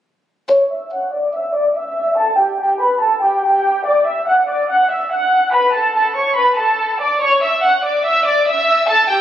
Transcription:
0.50 0.68 C#5 loud
0.50 0.68 C#6 medium
0.71 0.89 E5 medium
0.71 0.89 E6 medium
0.91 1.09 F#5 medium
0.91 1.10 F#6 medium
1.12 1.30 D5 medium
1.12 1.31 D6 medium
1.33 1.51 E5 medium
1.33 1.52 E6 medium
1.54 1.72 D5 medium
1.54 1.73 D6 medium
1.76 2.15 E5 medium
1.76 2.15 E6 medium
2.17 2.36 A4 medium
2.17 2.35 A5 loud
2.38 2.57 G4 medium
2.38 2.56 G5 medium
2.60 2.78 G4 medium
2.60 2.77 G5 medium
2.81 2.99 B4 medium
2.81 2.98 B5 medium
3.01 3.20 A4 medium
3.01 3.19 A5 medium
3.22 3.41 G4 medium
3.22 3.40 G5 medium
3.43 3.83 G4 medium
3.43 3.83 G5 medium
3.85 4.03 D5 loud
3.85 4.04 D6 medium
4.06 4.24 E5 medium
4.06 4.25 E6 medium
4.27 4.45 F#5 medium
4.27 4.46 F#6 medium
4.49 4.66 D5 medium
4.49 4.67 D6 medium
4.69 4.87 F#5 loud
4.69 4.88 F#6 medium
4.90 5.08 E5 medium
4.90 5.08 E6 medium
5.11 5.51 F#5 medium
5.11 5.51 F#6 medium
5.53 5.71 B4 medium
5.53 5.71 B5 loud
5.74 5.92 A4 medium
5.74 5.92 A5 medium
5.95 6.14 A4 medium
5.95 6.13 A5 medium
6.16 6.34 C#5 medium
6.16 6.34 C#6 medium
6.36 6.55 B4 medium
6.36 6.55 B5 medium
6.58 6.98 A4 medium
6.58 6.97 A5 medium
7.00 7.18 D5 medium
7.00 7.19 D6 medium
7.21 7.39 C#5 loud
7.21 7.39 C#6 medium
7.42 7.60 E5 medium
7.42 7.61 E6 medium
7.63 7.81 F#5 medium
7.63 7.81 F#6 medium
7.84 8.02 D5 medium
7.84 8.02 D6 medium
8.05 8.23 E5 medium
8.05 8.23 E6 medium
8.25 8.43 D5 medium
8.25 8.44 D6 medium
8.47 8.86 E5 medium
8.47 8.87 E6 medium
8.89 9.07 A4 medium
8.89 9.07 A5 loud
9.09 9.21 G4 medium
9.09 9.21 G5 medium

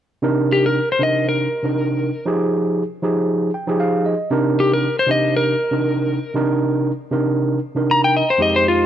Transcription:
0.22 0.78 C3 medium
0.22 0.78 D4 medium
0.22 0.78 D#4 medium
0.22 0.79 A#4 medium
0.52 0.64 G4 medium
0.66 0.89 A#4 medium
0.92 1.01 C5 medium
0.99 1.45 C3 medium
0.99 1.46 D4 medium
0.99 1.46 D#4 medium
0.99 1.46 A#4 medium
1.03 1.26 D#5 medium
1.29 2.26 A#4 medium
1.63 2.09 C3 medium
1.63 2.10 D4 medium
1.63 2.10 D#4 medium
1.63 2.10 A#4 medium
2.26 2.82 F3 medium
2.26 2.82 D#4 medium
2.26 2.82 G4 medium
2.26 2.83 G#4 medium
3.02 3.49 F3 medium
3.02 3.49 D#4 medium
3.02 3.50 G4 medium
3.02 3.50 G#4 medium
3.54 3.78 G5 medium
3.67 4.13 F3 medium
3.67 4.13 D#4 medium
3.67 4.14 G4 medium
3.67 4.14 G#4 medium
3.80 4.04 F5 medium
4.06 4.29 D#5 medium
4.30 4.86 C3 medium
4.30 4.86 D4 medium
4.30 4.87 D#4 medium
4.30 4.87 A#4 loud
4.60 4.71 G4 medium
4.73 4.97 A#4 medium
4.99 5.09 C5 medium
5.07 5.53 C3 medium
5.07 5.54 D4 medium
5.07 5.54 D#4 medium
5.07 5.54 G4 medium
5.11 5.34 D#5 medium
5.37 6.34 A#4 medium
5.71 6.17 C3 medium
5.71 6.17 D4 medium
5.71 6.18 D#4 medium
5.71 6.18 A#4 medium
6.34 6.90 C3 medium
6.34 6.90 D4 medium
6.34 6.91 D#4 medium
6.34 6.91 A#4 medium
7.11 7.57 C3 medium
7.11 7.58 D4 medium
7.11 7.58 D#4 medium
7.11 7.58 A#4 medium
7.75 8.21 C3 medium
7.75 8.21 D4 medium
7.75 8.22 D#4 medium
7.75 8.22 A#4 medium
7.91 8.03 A#5 medium
8.04 8.14 G5 medium
8.17 8.28 D#5 medium
8.30 8.40 C5 medium
8.38 8.85 F2 medium
8.38 8.85 G#3 medium
8.38 8.85 D#4 medium
8.38 8.85 G4 medium
8.42 8.54 D#5 medium
8.56 8.66 C5 medium
8.68 8.85 F4 medium

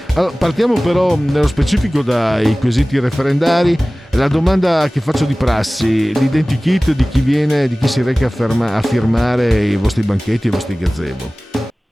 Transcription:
0.09 kick medium
0.09 hi-hat pedal medium
0.09 ride medium
0.28 snare soft
0.43 hi-hat pedal medium
0.43 ride medium
0.43 high conga medium
0.61 ride medium
0.76 snare loud
0.76 hi-hat pedal medium
0.76 ride medium
0.76 low conga medium
0.95 high conga medium
1.10 hi-hat pedal medium
1.10 ride medium
1.10 low conga medium
1.29 snare soft
1.29 high conga medium
1.43 kick medium
1.43 hi-hat pedal medium
1.43 ride medium
1.61 kick medium
1.61 snare soft
1.61 high conga medium
1.77 kick medium
1.77 hi-hat pedal medium
1.77 ride medium
1.77 low conga medium
1.95 ride medium
2.11 hi-hat pedal medium
2.11 ride medium
2.30 high conga medium
2.45 snare loud
2.45 hi-hat pedal medium
2.45 ride medium
2.45 low conga medium
2.78 kick loud
2.78 hi-hat pedal medium
2.78 ride medium
3.12 hi-hat pedal medium
3.12 ride medium
3.12 high conga medium
3.30 ride medium
3.46 snare loud
3.46 hi-hat pedal medium
3.46 ride medium
3.64 high conga medium
3.79 kick medium
3.79 hi-hat pedal medium
3.79 ride medium
3.79 low conga medium
4.13 kick medium
4.13 hi-hat pedal medium
4.13 ride medium
4.31 high conga medium
4.46 kick medium
4.46 hi-hat pedal medium
4.46 ride medium
4.65 ride soft
4.80 hi-hat pedal medium
4.80 ride medium
5.14 snare loud
5.14 hi-hat pedal medium
5.14 ride medium
5.14 low conga medium
5.32 snare soft
5.32 ride medium
5.47 kick loud
5.47 hi-hat pedal medium
5.47 ride medium
5.66 snare soft
5.81 hi-hat pedal medium
5.81 ride medium
5.81 high conga medium
5.99 ride medium
6.15 snare loud
6.15 hi-hat pedal medium
6.15 ride medium
6.32 high conga medium
6.48 hi-hat pedal medium
6.48 ride soft
6.48 low conga medium
6.68 snare soft
6.82 kick medium
6.82 hi-hat pedal medium
6.82 ride medium
6.99 kick medium
6.99 snare soft
6.99 high conga medium
7.15 kick medium
7.15 hi-hat pedal medium
7.15 ride medium
7.33 ride medium
7.50 hi-hat pedal medium
7.50 ride medium
7.82 snare loud
7.82 hi-hat pedal medium
7.82 ride medium
7.82 low conga medium
8.02 snare soft
8.16 kick loud
8.16 hi-hat pedal medium
8.16 ride medium
8.36 snare soft
8.49 hi-hat pedal medium
8.49 ride medium
8.49 high conga medium
8.68 ride medium
8.83 snare loud
8.83 hi-hat pedal medium
8.83 ride medium
9.02 high conga medium
9.17 kick medium
9.17 hi-hat pedal medium
9.17 ride medium
9.17 low conga medium
9.36 snare soft
9.51 kick medium
9.51 hi-hat pedal medium
9.51 ride medium
9.70 snare soft
9.85 kick medium
9.85 hi-hat pedal medium
9.85 ride medium
10.03 ride medium
10.19 hi-hat pedal medium
10.19 ride medium
10.52 snare loud
10.52 hi-hat pedal medium
10.52 ride medium
10.52 low conga medium
10.70 ride soft
10.86 kick loud
10.86 hi-hat pedal medium
10.86 ride medium
11.05 snare soft
11.19 hi-hat pedal medium
11.19 ride medium
11.38 ride medium
11.54 snare loud
11.54 hi-hat pedal medium
11.54 ride medium
11.54 low conga medium

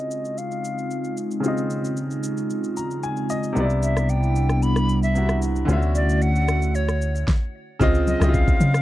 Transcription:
0.00 1.38 C#3 medium
0.00 3.52 C#3 medium
0.00 3.52 G#3 medium
0.00 1.39 C4 medium
0.00 3.52 C4 medium
0.00 3.52 D#4 medium
0.00 1.41 F4 medium
0.00 3.52 F4 medium
0.00 0.39 D#5 medium
0.00 1.42 D#5 medium
0.11 shaker medium
0.25 shaker soft
0.38 1.17 F5 loud
0.38 shaker medium
0.51 shaker soft
0.64 shaker medium
0.78 shaker soft
0.91 shaker medium
1.04 shaker soft
1.17 shaker medium
1.31 shaker medium
1.40 3.50 C#3 medium
1.40 3.52 C4 medium
1.40 shaker medium
1.45 3.53 F4 medium
1.45 3.28 D#5 medium
1.57 shaker soft
1.70 shaker medium
1.85 shaker medium
1.97 shaker medium
2.11 shaker soft
2.23 shaker medium
2.37 shaker soft
2.50 shaker medium
2.64 shaker soft
2.77 3.01 A#5 medium
2.77 shaker medium
2.91 shaker soft
3.03 3.28 G#5 medium
3.03 shaker medium
3.17 shaker soft
3.30 3.54 D#5 medium
3.30 shaker medium
3.43 shaker medium
3.53 5.65 C2 medium
3.53 5.10 C3 medium
3.53 5.66 C3 medium
3.53 5.66 G3 medium
3.53 5.12 B3 medium
3.53 5.66 B3 medium
3.53 5.66 D4 medium
3.53 7.24 E4 medium
3.53 shaker medium
3.58 3.64 D#4 medium
3.58 5.14 D5 medium
3.64 5.15 E4 medium
3.70 shaker soft
3.83 4.11 E5 medium
3.83 shaker medium
3.97 cross-stick medium
3.97 shaker medium
4.09 4.64 G5 medium
4.09 shaker medium
4.23 shaker soft
4.36 shaker medium
4.49 cross-stick medium
4.49 shaker soft
4.62 5.02 B5 loud
4.62 shaker medium
4.76 cross-stick medium
4.76 shaker soft
4.89 shaker medium
5.03 5.39 E5 medium
5.03 shaker soft
5.14 5.68 C3 soft
5.14 5.68 B3 soft
5.14 5.69 E4 soft
5.14 5.70 F#4 medium
5.14 shaker medium
5.29 cross-stick medium
5.29 shaker soft
5.42 shaker medium
5.56 shaker medium
5.65 7.25 D2 medium
5.65 7.23 D3 medium
5.65 7.26 D3 medium
5.65 7.26 A3 medium
5.65 7.24 C#4 medium
5.65 7.26 C#4 medium
5.65 7.26 F#4 medium
5.65 shaker medium
5.70 5.76 F4 medium
5.70 7.27 E5 medium
5.77 7.29 F#4 medium
5.82 shaker soft
5.95 6.23 D5 medium
5.95 shaker medium
6.09 shaker medium
6.22 6.77 F#5 loud
6.22 shaker medium
6.36 shaker soft
6.48 cross-stick medium
6.48 shaker medium
6.62 shaker soft
6.75 7.28 C#5 medium
6.75 shaker medium
6.89 cross-stick medium
6.89 shaker soft
7.02 shaker medium
7.15 shaker soft
7.28 kick loud
7.28 snare medium
7.79 8.16 C#2 loud
7.79 8.12 C#3 medium
7.79 8.13 C4 medium
7.79 8.30 F4 medium
7.79 8.14 F4 medium
7.79 8.30 C5 medium
7.79 8.30 D#5 loud
7.79 8.14 D#5 loud
7.79 kick loud
7.79 low conga medium
7.79 shaker medium
7.95 shaker soft
8.07 8.36 D#5 medium
8.07 high conga medium
8.07 shaker loud
8.20 8.56 C#2 loud
8.20 8.81 C#3 medium
8.20 8.81 C4 medium
8.20 8.28 E4 medium
8.20 8.81 D#5 medium
8.20 cross-stick loud
8.20 high conga medium
8.20 shaker medium
8.29 8.81 F4 medium
8.34 8.81 F5 medium
8.34 kick loud
8.34 shaker medium
8.48 kick loud
8.48 shaker soft
8.60 8.81 C#3 loud
8.60 high conga medium
8.60 shaker loud
8.74 cross-stick medium
8.74 shaker medium

